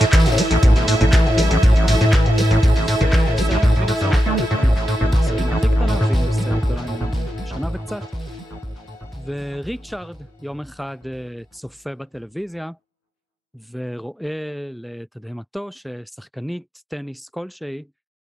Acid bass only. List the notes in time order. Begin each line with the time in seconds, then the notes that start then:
0.01 A2
0.13 E3
0.26 A2
0.38 A3
0.51 A1
0.63 A2
0.76 A1
0.88 A2
1.01 A2
1.13 E3
1.26 A2
1.38 A3
1.51 A1
1.63 A2
1.76 A1
1.88 A2
2.01 A2
2.13 E3
2.26 A2
2.38 A3
2.51 A1
2.63 A2
2.76 A1
2.88 A2
3.01 A2
3.13 E3
3.26 A2
3.38 A3
3.51 A1
3.63 A2
3.76 A1
3.88 A2
4.01 G2
4.13 A2
4.26 A3
4.38 A2
4.51 A2
4.63 A2
4.76 A1
4.88 A2
5.01 A2
5.13 E3
5.26 A2
5.38 A3
5.51 A1
5.63 A2
5.76 A1
5.88 A2
6.01 A2
6.13 E3
6.26 A2
6.38 A3
6.51 A1
6.63 A2
6.76 A1
6.88 A2
7.01 A2
7.13 E3
7.26 A2
7.38 A3
7.51 A1
7.63 A2
7.76 A1
7.88 A2
8.01 A2
8.13 E3
8.26 A2
8.38 A3
8.51 A1
8.63 A2
8.76 A1
8.88 A2
9.01 A2
9.13 E3
9.26 A2
9.38 A3
9.51 A1
9.63 A2
9.76 A1
9.88 A2
10.01 A2
10.13 E3
10.26 A2
10.38 A3
10.51 A1
10.63 A2
10.76 A1
10.88 A2
11.01 A2
11.13 E3
11.26 A2
11.38 A3
11.51 A1
11.63 A2
11.76 A1
11.88 A2
12.01 A2
12.13 E3
12.26 A2
12.38 A3
12.51 A1